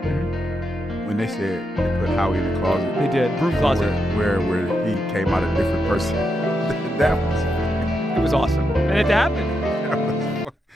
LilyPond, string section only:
\new Staff \with { instrumentName = "String section" } { \clef bass \time 3/4 \key f \mixolydian \tempo 4 = 103 << { r2. | <c ees f ees'>2.~ | <c ees f ees'>2. | <cis e g e'>2.~ |
<cis e g e'>2. | <d f f'>2. | } \\ { r2. | a2.~ | a2.~ | a2.~ |
a2. | c'2. | } >> }